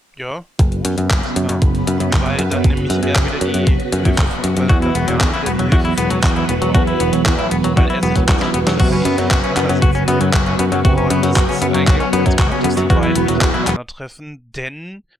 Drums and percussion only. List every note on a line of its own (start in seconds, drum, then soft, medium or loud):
0.59 kick loud
0.59 closed hi-hat soft
0.72 closed hi-hat soft
0.85 closed hi-hat medium
0.98 closed hi-hat medium
1.11 kick loud
1.11 clap loud
1.11 closed hi-hat medium
1.23 closed hi-hat soft
1.36 closed hi-hat medium
1.49 closed hi-hat medium
1.62 kick loud
1.62 closed hi-hat medium
1.75 closed hi-hat soft
1.87 closed hi-hat medium
2.00 closed hi-hat medium
2.13 kick loud
2.13 clap loud
2.13 closed hi-hat medium
2.26 closed hi-hat soft
2.39 closed hi-hat medium
2.51 closed hi-hat medium
2.64 kick loud
2.64 closed hi-hat soft
2.77 closed hi-hat soft
2.90 closed hi-hat medium
3.03 closed hi-hat soft
3.15 kick loud
3.15 clap loud
3.15 closed hi-hat soft
3.28 closed hi-hat soft
3.41 closed hi-hat medium
3.54 closed hi-hat medium
3.67 kick loud
3.67 closed hi-hat medium
3.80 closed hi-hat soft
3.92 closed hi-hat medium
4.05 kick medium
4.05 closed hi-hat medium
4.18 kick loud
4.18 clap loud
4.18 closed hi-hat medium
4.31 closed hi-hat soft
4.44 closed hi-hat medium
4.57 closed hi-hat soft
4.69 kick loud
4.69 closed hi-hat soft
4.82 closed hi-hat soft
4.95 closed hi-hat medium
5.08 closed hi-hat soft
5.21 kick loud
5.21 clap loud
5.21 closed hi-hat soft
5.33 closed hi-hat soft
5.46 closed hi-hat medium
5.59 closed hi-hat soft
5.72 kick loud
5.72 closed hi-hat soft
5.85 closed hi-hat soft
5.98 closed hi-hat medium
6.10 closed hi-hat soft
6.23 kick loud
6.23 clap loud
6.23 closed hi-hat medium
6.36 closed hi-hat soft
6.49 closed hi-hat medium
6.62 closed hi-hat soft
6.75 kick loud
6.75 closed hi-hat soft
6.87 closed hi-hat soft
7.00 closed hi-hat medium
7.13 closed hi-hat soft
7.26 kick loud
7.26 clap loud
7.26 closed hi-hat soft
7.39 closed hi-hat soft
7.51 closed hi-hat medium
7.64 closed hi-hat soft
7.77 kick loud
7.77 closed hi-hat soft
7.90 closed hi-hat soft
8.03 closed hi-hat medium
8.16 kick medium
8.16 closed hi-hat soft
8.28 kick loud
8.28 snare medium
8.28 clap loud
8.28 closed hi-hat soft
8.41 snare medium
8.41 closed hi-hat soft
8.54 closed hi-hat medium
8.67 snare medium
8.67 closed hi-hat soft
8.80 kick loud
8.80 closed hi-hat medium
8.80 crash medium
8.92 closed hi-hat soft
9.05 closed hi-hat medium
9.18 closed hi-hat medium
9.31 kick loud
9.31 clap loud
9.31 closed hi-hat medium
9.44 closed hi-hat soft
9.57 clap medium
9.57 closed hi-hat medium
9.69 closed hi-hat medium
9.82 kick loud
9.82 closed hi-hat medium
9.95 closed hi-hat soft
10.08 closed hi-hat medium
10.21 closed hi-hat medium
10.33 kick loud
10.33 clap loud
10.33 closed hi-hat medium
10.46 closed hi-hat soft
10.59 closed hi-hat loud
10.72 closed hi-hat medium
10.85 kick loud
10.85 closed hi-hat medium
10.98 closed hi-hat soft
11.10 closed hi-hat medium
11.23 closed hi-hat medium
11.36 kick loud
11.36 clap loud
11.36 closed hi-hat soft
11.49 closed hi-hat soft
11.62 closed hi-hat medium
11.74 closed hi-hat medium
11.87 kick loud
11.87 clap medium
11.87 closed hi-hat medium
12.00 closed hi-hat soft
12.13 closed hi-hat medium
12.26 kick medium
12.26 closed hi-hat medium
12.39 kick loud
12.39 clap loud
12.39 closed hi-hat medium
12.52 closed hi-hat soft
12.64 closed hi-hat medium
12.77 closed hi-hat soft
12.90 kick loud
12.90 closed hi-hat medium
13.03 closed hi-hat soft
13.15 closed hi-hat medium
13.28 closed hi-hat medium
13.41 kick loud
13.41 clap loud
13.41 closed hi-hat soft
13.54 closed hi-hat soft
13.67 clap medium
13.67 closed hi-hat medium